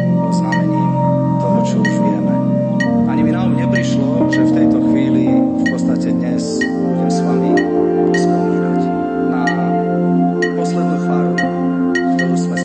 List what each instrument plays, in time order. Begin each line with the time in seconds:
Already playing: analog synth pad C3 C4 D#4 D5 A#5, tine electric piano F3 A3
0.52 claves
1.49 tine electric piano G3
1.54 tine electric piano A#3
1.85 claves
2.80 claves
2.86 tine electric piano A#3
3.75 claves
4.21 tine electric piano D#4
4.33 claves
4.52 tine electric piano A#3
5.27 analog synth pad F3, tine electric piano C4
5.61 analog synth pad A4
5.66 claves
6.18 analog synth pad G4
6.35 analog synth pad F5
6.61 claves
7.44 tine electric piano D4
7.49 tine electric piano F4
7.54 tine electric piano G4, claves
8.14 claves
9.47 claves
9.56 analog synth pad F4
10.42 claves
11.38 claves
11.43 tine electric piano C4
11.95 claves
12.19 claves
12.57 claves